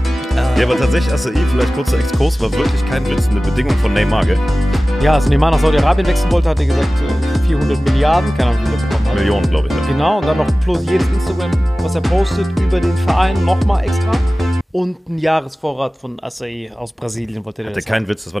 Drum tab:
CC |----------------|x---------------|----------------|----------------|
HH |x-o-x-o-x-o-x-o-|x-o-x-o-x-o-x-o-|x-o-x-o-x-o-x-o-|x-o-x-o-x-o-x-o-|
SH |xxxxxxxxxxxxxxxx|xxxxxxxxxxxxxxxx|xxxxxxxxxxxxxxxx|xxxxxxxxxxxxxxxx|
CP |----x-------x---|----x-------x---|----x-------x---|----x-------x---|
SD |----o-------o---|----o-------o---|----o-------o---|----o-------o---|
BD |----------------|o---o---o---o---|o---o---o---o---|o---o---o---o---|

CC |----------------|----------------|----------------|
HH |x-o-x-o-x-o-----|x-o-x-o-x-o-x-o-|x-o-x-o-x-o-x-o-|
SH |xxxxxxxxxxxx----|xxxxxxxxxxxxxxxx|xxxxxxxxxxxxxxxx|
CP |----x-----------|----x-------x---|----x-------x---|
SD |----o-----------|----o-------o---|----o-------o---|
BD |o---o---o-------|o---o---o---o---|o---o---o---o---|